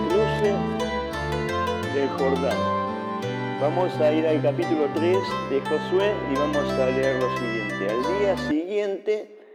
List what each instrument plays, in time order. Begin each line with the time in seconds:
Already playing: cello section C#2, harpsichord A3 E4 G4, viola section A3, violin section E4 E5
0.10 cello section D2, harpsichord D2, mandolin A4
0.44 cello section E2, harpsichord E2, mandolin G4, violin section G5
0.80 harpsichord C#2, cello section C#2, mandolin B4
1.11 cello section D2, harpsichord A3 D4 F4, viola section A3, violin section F4 F5, mandolin A4
1.16 harpsichord D2
1.32 mandolin B4
1.49 harpsichord F2, cello section F2, mandolin C5
1.67 mandolin B4
1.83 harpsichord A2, cello section A2, viola section F3, violin section D4 F5, mandolin A4
2.18 harpsichord F2, cello section F2, mandolin G4
2.36 mandolin A4
2.49 harpsichord G2 D4 G4, cello section G2, viola section G3, violin section D4 G5, mandolin C5
2.87 cello section A2, harpsichord A2
3.22 cello section B2, harpsichord B2, mandolin B4
3.58 cello section C3, harpsichord C3
3.92 cello section B2, harpsichord B2
4.28 harpsichord C3, cello section C3
4.62 cello section B2, harpsichord B2, mandolin G4
4.96 harpsichord A2, cello section A2, mandolin A4
5.14 mandolin B4
5.27 harpsichord C2 E4 G4, viola section G3, violin section E4, mandolin C5
5.32 cello section C2, violin section G4
5.65 mandolin A4
6.00 mandolin B4
6.35 mandolin C5
6.53 mandolin D5
6.69 mandolin E5
7.03 mandolin D5
7.21 mandolin C5
7.36 mandolin E5
7.69 mandolin D5
7.89 mandolin C5
7.99 harpsichord B3 D4 F4
8.03 cello section D2, harpsichord D2, viola section B3, violin section D4 F4, mandolin B4
8.37 mandolin D5